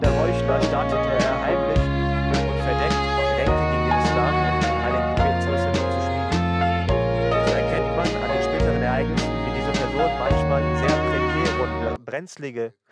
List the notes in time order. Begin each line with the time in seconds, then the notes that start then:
0.02 A#1 C#3 G#3 A#3 C#4 F4, kick, crash
0.06 F4 G#4 C#5
0.48 G#4 D#5
0.59 G#4 A#4 C#5, snare, closed hi-hat
0.92 G#4 D#5
1.19 snare, closed hi-hat
1.48 F4 G#4 C#5
1.74 C#2 C#3 C#4 F4, kick, closed hi-hat
2.31 G#4 A#4 C#5 F5, snare, closed hi-hat
2.59 G#4
2.90 snare, closed hi-hat
3.18 C#5
3.46 D#2 D#3 F#3 A#3 F#4 A#4 D#5, kick, closed hi-hat
3.91 D#5 G#5
4.03 D#4 F#4 A#4, snare, closed hi-hat
4.33 F#5
4.61 F5, snare, closed hi-hat
4.91 D#5
5.16 F2 C3 F3 F4 A#4 C5 F5, kick, closed hi-hat
5.47 C#5
5.73 C4 F4 G#4 A#4 C5, snare, closed hi-hat
5.78 F4
6.30 F2 F3 A3 A4, snare, closed hi-hat
6.61 F5
6.87 A#1 C#3 G#3 A#3 A#4 C#5, kick, closed hi-hat
6.91 F4 G#4
7.31 G#4 D#5
7.44 G#4 A#4 C#5, snare, closed hi-hat
7.73 D#5
7.77 G#4
8.00 G#4, closed hi-hat
8.05 snare
8.29 C#5
8.33 F#4
8.58 A#1 F#3 A#3 D#4 A#4, kick, closed hi-hat
9.16 F#4 G#4 A#4 D#5, snare, closed hi-hat
9.74 snare, closed hi-hat
9.99 F5
10.26 D#3 C#5
10.30 D#2 F#3 A#3 D#4 F#4 A#4, kick, closed hi-hat
10.83 C#4 D#4 D#5
10.88 F#4 A#4, snare, closed hi-hat
11.45 snare, closed hi-hat